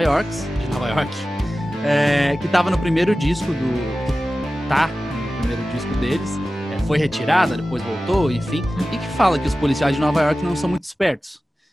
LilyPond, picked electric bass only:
\new Staff \with { instrumentName = "Picked electric bass" } { \clef bass \time 4/4 \key a \minor \tempo 4 = 89 a,,8 g,,4 g,8 a,,8 a,8 a,,8 g,8 | a,,8 a,,8 a,,8 c,4 d,8 a,,8 c,8 | a,,8 g,,4 g,8 a,,8 a,8 a,,8 g,8 | a,,8 a,,8 a,,8 c,8 d,2 | }